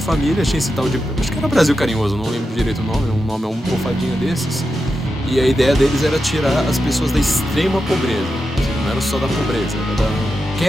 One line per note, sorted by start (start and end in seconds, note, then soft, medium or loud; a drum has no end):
0.00 0.10 G#2 loud
0.00 0.10 C#3 loud
0.11 0.44 C#1 loud
0.11 0.45 C#2 medium
0.11 0.45 G#2 medium
0.11 0.46 C#3 medium
0.11 kick loud
0.11 closed hi-hat medium
0.46 0.80 F#1 loud
0.46 0.80 F#2 medium
0.46 0.81 C#3 medium
0.46 0.81 F#3 medium
0.46 kick loud
0.46 closed hi-hat medium
0.67 snare soft
0.82 1.15 C#1 medium
0.82 1.11 C#2 medium
0.82 1.11 G#2 medium
0.82 snare loud
0.82 closed hi-hat medium
1.18 1.84 C#1 medium
1.18 1.87 C#2 medium
1.18 1.87 G#2 medium
1.18 1.88 C#3 loud
1.18 kick loud
1.18 closed hi-hat medium
1.53 closed hi-hat medium
1.88 2.21 C#1 medium
1.88 2.16 C#2 medium
1.88 2.16 G#2 medium
1.88 closed hi-hat medium
2.24 snare loud
2.24 closed hi-hat medium
2.58 2.92 E1 medium
2.58 2.92 E2 medium
2.58 2.93 B2 medium
2.58 2.93 E3 medium
2.58 kick loud
2.58 closed hi-hat medium
2.94 3.26 C#1 medium
2.94 3.22 C#2 medium
2.94 3.22 G#2 medium
2.94 kick medium
2.94 closed hi-hat medium
3.30 closed hi-hat medium
3.50 snare soft
3.64 4.30 F#1 medium
3.64 4.34 F#2 medium
3.64 4.35 C#3 medium
3.64 4.35 F#3 loud
3.64 snare loud
3.64 closed hi-hat medium
4.00 closed hi-hat medium
4.34 5.01 E1 medium
4.34 5.04 E2 medium
4.34 5.04 B2 medium
4.34 5.04 E3 loud
4.34 snare medium
4.56 snare medium
4.72 snare medium
4.88 kick medium
5.04 5.71 C#1 medium
5.04 5.74 C#2 medium
5.04 5.75 G#2 medium
5.04 5.75 C#3 medium
5.04 mid tom medium
5.23 mid tom medium
5.40 floor tom loud
5.60 snare medium
5.75 6.42 C#1 medium
5.75 6.45 C#2 loud
5.75 6.45 G#2 loud
5.75 6.45 C#3 loud
5.75 6.46 C#3 medium
5.75 6.46 G#3 medium
5.75 6.46 C#4 medium
5.75 kick loud
5.75 crash loud
6.46 7.12 B1 medium
6.46 7.15 B2 loud
6.46 7.15 F#3 loud
6.46 7.16 B3 medium
6.46 7.15 B3 loud
6.46 7.15 F#4 medium
6.46 7.85 C#5 medium
6.46 snare loud
6.46 open hi-hat medium
6.67 snare soft
7.16 7.82 C#1 medium
7.16 7.86 C#2 medium
7.16 7.86 G#2 medium
7.16 7.86 C#3 loud
7.16 7.86 C#4 medium
7.16 7.86 G#4 medium
7.16 kick loud
7.16 open hi-hat medium
7.87 8.53 E1 loud
7.87 8.56 E2 loud
7.87 8.56 B2 loud
7.87 8.56 E3 loud
7.87 8.56 E4 medium
7.87 8.56 B4 medium
7.87 8.56 F#5 medium
7.87 snare loud
7.87 open hi-hat medium
8.57 9.23 C#2 loud
8.57 9.26 C#3 medium
8.57 9.26 G#3 loud
8.57 9.27 C#4 medium
8.57 9.26 C#4 loud
8.57 9.96 G#4 medium
8.57 9.26 C#5 medium
8.57 kick loud
8.57 open hi-hat medium
9.27 9.93 G#1 medium
9.27 9.96 G#2 medium
9.27 9.96 D#3 loud
9.27 9.96 G#3 loud
9.27 9.97 G#3 medium
9.27 9.97 D#4 medium
9.27 snare loud
9.27 open hi-hat medium
9.48 snare soft
9.97 10.64 G1 loud
9.97 10.65 G2 loud
9.97 10.65 D3 medium
9.97 10.65 G3 medium
9.97 10.65 G3 loud
9.97 10.65 D4 medium
9.97 10.65 A4 medium
9.97 kick loud
9.97 open hi-hat medium
10.53 snare soft